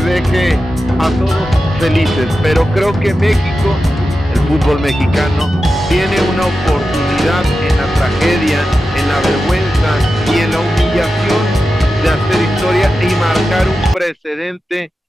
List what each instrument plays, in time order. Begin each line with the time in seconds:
Already playing: overdriven electric guitar B2 F#3 B3 D#4 F#4
0.00 fingered electric bass B1, shaker
0.24 fingered electric bass B1, kick, floor tom, mid tom, shaker
0.38 shaker
0.51 fingered electric bass B1, kick, shaker
0.77 fingered electric bass B1, shaker
0.89 floor tom
1.02 fingered electric bass B1, snare, shaker
1.14 floor tom
1.27 fingered electric bass F#1, overdriven electric guitar B2 F#3 B3 D#4 F#4, shaker
1.31 clean electric guitar B4
1.40 mid tom
1.52 fingered electric bass G#1, overdriven electric guitar G#2 D#3 G#3 B3 D#4 G#4, clean electric guitar C#5, kick, floor tom, shaker
1.65 mid tom
1.80 fingered electric bass G#1, clean electric guitar D#5, shaker
1.91 floor tom
2.05 fingered electric bass G#1, clean electric guitar B4, snare, shaker
2.30 fingered electric bass G#1, floor tom, mid tom, shaker
2.44 shaker
2.56 fingered electric bass G#1, kick, shaker
2.82 fingered electric bass G#1, shaker
2.94 floor tom
3.08 fingered electric bass D#2, shaker
3.20 floor tom
3.33 fingered electric bass C#2, overdriven electric guitar C#3 G#3 C#4 F4 G#4, kick, shaker
3.46 mid tom
3.58 fingered electric bass C#2, floor tom, shaker
3.71 mid tom
3.84 fingered electric bass C#2, kick, mid tom, shaker
3.97 floor tom
4.10 fingered electric bass C#2, shaker
4.35 fingered electric bass C#2, kick, floor tom, mid tom, shaker
4.49 shaker
4.62 fingered electric bass C#2, clean electric guitar C#5, kick, shaker
4.78 clean electric guitar E5
4.88 fingered electric bass C#2, clean electric guitar A5, shaker
5.00 floor tom, shaker
5.13 fingered electric bass C#2, overdriven electric guitar C#3 G#3 C#4 F4 G#4, snare, shaker
5.27 floor tom
5.39 fingered electric bass F2, clean electric guitar F#5, shaker
5.53 mid tom
5.63 fingered electric bass F#1, overdriven electric guitar F#2 C#3 F#3 A#3 C#4 F#4, tonewheel organ F#4 C#5 A#5 D#6, clean electric guitar G#5, kick, crash, shaker
5.91 clean electric guitar F#5, kick, ride, shaker
6.05 snare
6.16 fingered electric bass F#1, overdriven electric guitar F#3 A#3 C#4 F#4, snare, ride, shaker
6.41 fingered electric bass F#1, overdriven electric guitar F#3 A#3 C#4 F#4, ride, shaker
6.68 fingered electric bass A#1, clean electric guitar D#5, kick, ride, shaker
6.93 fingered electric bass F#1, overdriven electric guitar F#3 A#3 C#4 F#4, clean electric guitar C#5, ride, shaker
7.07 snare, shaker
7.18 fingered electric bass F#1, overdriven electric guitar F#2 C#3 F#3 A#3 C#4 F#4, snare, ride, shaker
7.44 fingered electric bass F#1, clean electric guitar A#4, kick, ride, shaker
7.70 fingered electric bass F#1, overdriven electric guitar F#2 C#3 F#3 A#3 C#4 F#4, tonewheel organ F6, kick, ride, shaker
7.95 fingered electric bass F#1, kick, ride, shaker
8.09 snare
8.21 fingered electric bass F#1, overdriven electric guitar F#3 A#3 C#4 F#4, snare, ride, shaker
8.46 fingered electric bass F#1, overdriven electric guitar F#3 A#3 C#4 F#4, ride, shaker
8.73 fingered electric bass F#1, kick, ride, shaker
8.97 fingered electric bass F#1, overdriven electric guitar F#3 A#3 C#4 F#4, ride, shaker
9.11 snare, shaker
9.22 fingered electric bass F#1, overdriven electric guitar F#2 C#3 F#3 A#3 C#4 F#4, snare, ride, shaker
9.49 fingered electric bass G1, kick, ride, shaker
9.74 fingered electric bass G#1, overdriven electric guitar G#3 A#3 D#4 G#4, tonewheel organ G#4 D#5 D#6, kick, ride, shaker
10.00 kick, ride, shaker
10.04 clean electric guitar F#5
10.15 snare
10.25 fingered electric bass G#1, overdriven electric guitar G#3 A#3 D#4 G#4, clean electric guitar F5, snare, ride, shaker
10.52 fingered electric bass G#1, overdriven electric guitar A#3 D#4 G#4, ride, shaker
10.77 fingered electric bass A#1, clean electric guitar D#5, kick, ride, shaker
11.02 fingered electric bass G#1, overdriven electric guitar A#3 D#4 G#4, ride, shaker
11.16 snare, shaker
11.28 fingered electric bass G#1, overdriven electric guitar G#3 A#3 D#4 G#4, clean electric guitar C#5, snare, ride, shaker
11.55 fingered electric bass G#1, kick, ride, shaker
11.79 fingered electric bass G#1, overdriven electric guitar G#3 A#3 D#4 G#4, clean electric guitar D#5, kick, ride, shaker
12.06 fingered electric bass G#1, clean electric guitar D#5, kick, ride, shaker
12.20 shaker
12.31 fingered electric bass G#1, overdriven electric guitar G#3 A#3 D#4 G#4, snare, ride, shaker
12.56 fingered electric bass G#1, overdriven electric guitar A#3 D#4 G#4, clean electric guitar G#5, ride, shaker
12.70 shaker
12.83 fingered electric bass G#1, kick, ride, shaker
13.07 fingered electric bass G#1, overdriven electric guitar A#3 D#4 G#4, ride, shaker
13.21 shaker
13.26 clean electric guitar F#5
13.33 fingered electric bass G#1, overdriven electric guitar G#3 A#3 D#4 G#4, snare, ride, shaker
13.59 fingered electric bass F1, kick, snare, ride, shaker
13.84 fingered electric bass F#1, overdriven electric guitar F#2 C#3 F#3 A#3 C#4 F#4, tonewheel organ F#4 C#5, clean electric guitar G#5, kick, crash, shaker